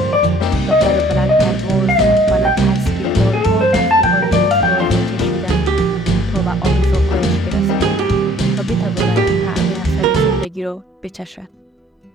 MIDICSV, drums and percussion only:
0, 0, Header, 1, 2, 480
1, 0, Start_track
1, 0, Key_signature, -2, "major"
1, 0, Tempo, 291545
1, 861, Time_signature, 4, 2, 24, 8
1, 17205, End_track
2, 0, Start_track
2, 0, Title_t, "Drums"
2, 382, Note_on_c, 9, 44, 64
2, 547, Note_off_c, 9, 44, 0
2, 678, Note_on_c, 9, 38, 73
2, 843, Note_off_c, 9, 38, 0
2, 857, Note_on_c, 9, 49, 78
2, 858, Note_on_c, 9, 36, 75
2, 1022, Note_off_c, 9, 49, 0
2, 1023, Note_off_c, 9, 36, 0
2, 1332, Note_on_c, 9, 38, 69
2, 1332, Note_on_c, 9, 44, 61
2, 1332, Note_on_c, 9, 51, 80
2, 1497, Note_off_c, 9, 38, 0
2, 1497, Note_off_c, 9, 44, 0
2, 1497, Note_off_c, 9, 51, 0
2, 1642, Note_on_c, 9, 51, 53
2, 1806, Note_off_c, 9, 51, 0
2, 1820, Note_on_c, 9, 51, 62
2, 1985, Note_off_c, 9, 51, 0
2, 2308, Note_on_c, 9, 38, 84
2, 2308, Note_on_c, 9, 44, 68
2, 2308, Note_on_c, 9, 51, 80
2, 2473, Note_off_c, 9, 38, 0
2, 2473, Note_off_c, 9, 44, 0
2, 2473, Note_off_c, 9, 51, 0
2, 2619, Note_on_c, 9, 51, 50
2, 2784, Note_off_c, 9, 51, 0
2, 2795, Note_on_c, 9, 51, 61
2, 2959, Note_off_c, 9, 51, 0
2, 3273, Note_on_c, 9, 38, 65
2, 3273, Note_on_c, 9, 44, 61
2, 3273, Note_on_c, 9, 51, 70
2, 3438, Note_off_c, 9, 38, 0
2, 3438, Note_off_c, 9, 44, 0
2, 3438, Note_off_c, 9, 51, 0
2, 3565, Note_on_c, 9, 51, 50
2, 3729, Note_off_c, 9, 51, 0
2, 3754, Note_on_c, 9, 51, 64
2, 3918, Note_off_c, 9, 51, 0
2, 4235, Note_on_c, 9, 38, 83
2, 4235, Note_on_c, 9, 44, 67
2, 4235, Note_on_c, 9, 51, 88
2, 4400, Note_off_c, 9, 38, 0
2, 4400, Note_off_c, 9, 44, 0
2, 4400, Note_off_c, 9, 51, 0
2, 4535, Note_on_c, 9, 51, 53
2, 4699, Note_off_c, 9, 51, 0
2, 4716, Note_on_c, 9, 51, 58
2, 4881, Note_off_c, 9, 51, 0
2, 5184, Note_on_c, 9, 38, 64
2, 5184, Note_on_c, 9, 44, 56
2, 5184, Note_on_c, 9, 51, 66
2, 5348, Note_off_c, 9, 38, 0
2, 5348, Note_off_c, 9, 44, 0
2, 5348, Note_off_c, 9, 51, 0
2, 5671, Note_on_c, 9, 51, 77
2, 5835, Note_off_c, 9, 51, 0
2, 6157, Note_on_c, 9, 38, 91
2, 6157, Note_on_c, 9, 44, 72
2, 6157, Note_on_c, 9, 51, 86
2, 6322, Note_off_c, 9, 38, 0
2, 6322, Note_off_c, 9, 44, 0
2, 6322, Note_off_c, 9, 51, 0
2, 6637, Note_on_c, 9, 51, 62
2, 6802, Note_off_c, 9, 51, 0
2, 7116, Note_on_c, 9, 38, 79
2, 7116, Note_on_c, 9, 44, 54
2, 7116, Note_on_c, 9, 51, 80
2, 7280, Note_off_c, 9, 38, 0
2, 7280, Note_off_c, 9, 44, 0
2, 7280, Note_off_c, 9, 51, 0
2, 7421, Note_on_c, 9, 51, 81
2, 7585, Note_off_c, 9, 51, 0
2, 8083, Note_on_c, 9, 38, 82
2, 8083, Note_on_c, 9, 44, 59
2, 8083, Note_on_c, 9, 51, 82
2, 8248, Note_off_c, 9, 38, 0
2, 8248, Note_off_c, 9, 44, 0
2, 8248, Note_off_c, 9, 51, 0
2, 8544, Note_on_c, 9, 51, 70
2, 8709, Note_off_c, 9, 51, 0
2, 9022, Note_on_c, 9, 38, 66
2, 9022, Note_on_c, 9, 44, 52
2, 9022, Note_on_c, 9, 51, 64
2, 9186, Note_off_c, 9, 38, 0
2, 9186, Note_off_c, 9, 44, 0
2, 9186, Note_off_c, 9, 51, 0
2, 9319, Note_on_c, 9, 51, 53
2, 9484, Note_off_c, 9, 51, 0
2, 9508, Note_on_c, 9, 51, 68
2, 9673, Note_off_c, 9, 51, 0
2, 9977, Note_on_c, 9, 38, 83
2, 9977, Note_on_c, 9, 44, 61
2, 9977, Note_on_c, 9, 51, 79
2, 10141, Note_off_c, 9, 38, 0
2, 10141, Note_off_c, 9, 44, 0
2, 10141, Note_off_c, 9, 51, 0
2, 10462, Note_on_c, 9, 51, 54
2, 10627, Note_off_c, 9, 51, 0
2, 10941, Note_on_c, 9, 38, 67
2, 10941, Note_on_c, 9, 44, 53
2, 10941, Note_on_c, 9, 51, 63
2, 11106, Note_off_c, 9, 38, 0
2, 11106, Note_off_c, 9, 44, 0
2, 11106, Note_off_c, 9, 51, 0
2, 11253, Note_on_c, 9, 51, 56
2, 11418, Note_off_c, 9, 51, 0
2, 11431, Note_on_c, 9, 51, 61
2, 11596, Note_off_c, 9, 51, 0
2, 11903, Note_on_c, 9, 38, 83
2, 11903, Note_on_c, 9, 44, 66
2, 11903, Note_on_c, 9, 51, 79
2, 12067, Note_off_c, 9, 38, 0
2, 12067, Note_off_c, 9, 44, 0
2, 12067, Note_off_c, 9, 51, 0
2, 12369, Note_on_c, 9, 51, 56
2, 12533, Note_off_c, 9, 51, 0
2, 12853, Note_on_c, 9, 38, 74
2, 12853, Note_on_c, 9, 44, 59
2, 12853, Note_on_c, 9, 51, 67
2, 13018, Note_off_c, 9, 38, 0
2, 13018, Note_off_c, 9, 44, 0
2, 13018, Note_off_c, 9, 51, 0
2, 13149, Note_on_c, 9, 51, 57
2, 13314, Note_off_c, 9, 51, 0
2, 13327, Note_on_c, 9, 51, 65
2, 13491, Note_off_c, 9, 51, 0
2, 13807, Note_on_c, 9, 38, 78
2, 13807, Note_on_c, 9, 44, 60
2, 13807, Note_on_c, 9, 51, 82
2, 13972, Note_off_c, 9, 38, 0
2, 13972, Note_off_c, 9, 44, 0
2, 13972, Note_off_c, 9, 51, 0
2, 14109, Note_on_c, 9, 51, 57
2, 14273, Note_off_c, 9, 51, 0
2, 14293, Note_on_c, 9, 51, 67
2, 14458, Note_off_c, 9, 51, 0
2, 14764, Note_on_c, 9, 38, 68
2, 14764, Note_on_c, 9, 44, 70
2, 14764, Note_on_c, 9, 51, 75
2, 14928, Note_off_c, 9, 38, 0
2, 14928, Note_off_c, 9, 44, 0
2, 14928, Note_off_c, 9, 51, 0
2, 15077, Note_on_c, 9, 51, 52
2, 15242, Note_off_c, 9, 51, 0
2, 15264, Note_on_c, 9, 51, 72
2, 15429, Note_off_c, 9, 51, 0
2, 15741, Note_on_c, 9, 38, 85
2, 15741, Note_on_c, 9, 44, 70
2, 15741, Note_on_c, 9, 51, 79
2, 15905, Note_off_c, 9, 38, 0
2, 15905, Note_off_c, 9, 44, 0
2, 15905, Note_off_c, 9, 51, 0
2, 16054, Note_on_c, 9, 51, 52
2, 16215, Note_off_c, 9, 51, 0
2, 16215, Note_on_c, 9, 51, 61
2, 16380, Note_off_c, 9, 51, 0
2, 16699, Note_on_c, 9, 38, 69
2, 16699, Note_on_c, 9, 44, 62
2, 16699, Note_on_c, 9, 51, 67
2, 16864, Note_off_c, 9, 38, 0
2, 16864, Note_off_c, 9, 44, 0
2, 16864, Note_off_c, 9, 51, 0
2, 17205, End_track
0, 0, End_of_file